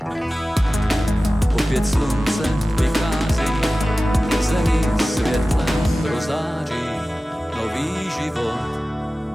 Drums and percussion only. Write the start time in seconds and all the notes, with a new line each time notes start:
0.57 kick, closed hi-hat
0.65 snare
0.74 closed hi-hat, shaker
0.82 closed hi-hat
0.91 snare, closed hi-hat
0.99 snare
1.08 closed hi-hat, shaker
1.25 closed hi-hat
1.42 kick, closed hi-hat, shaker
1.50 snare
1.59 snare, closed hi-hat
1.67 snare
1.76 closed hi-hat, shaker
1.84 snare
1.93 kick, closed hi-hat
2.02 snare
2.10 closed hi-hat, shaker
2.27 snare, closed hi-hat
2.36 snare
2.44 kick, snare, closed hi-hat, shaker
2.61 closed hi-hat
2.70 closed hi-hat
2.78 kick, closed hi-hat, shaker
2.87 snare
2.95 snare, closed hi-hat
3.04 snare
3.12 snare, closed hi-hat, shaker
3.21 snare, closed hi-hat
3.29 kick, closed hi-hat
3.38 snare
3.46 closed hi-hat, shaker
3.55 closed hi-hat
3.63 snare, closed hi-hat
3.72 snare
3.81 closed hi-hat, shaker
3.98 closed hi-hat
4.15 kick, closed hi-hat, shaker
4.23 snare
4.32 snare, closed hi-hat
4.40 snare
4.49 closed hi-hat, shaker
4.57 snare
4.66 kick, closed hi-hat
4.74 snare
4.83 closed hi-hat, shaker
5.00 snare, closed hi-hat
5.08 snare
5.17 kick, snare, closed hi-hat, shaker
5.25 snare
5.34 closed hi-hat
5.42 closed hi-hat
5.51 kick, closed hi-hat, shaker
5.60 snare
5.68 snare, closed hi-hat
5.77 snare
5.85 kick, crash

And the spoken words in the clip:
Opět slunce vychází, zemi světlem prozáří, nový život.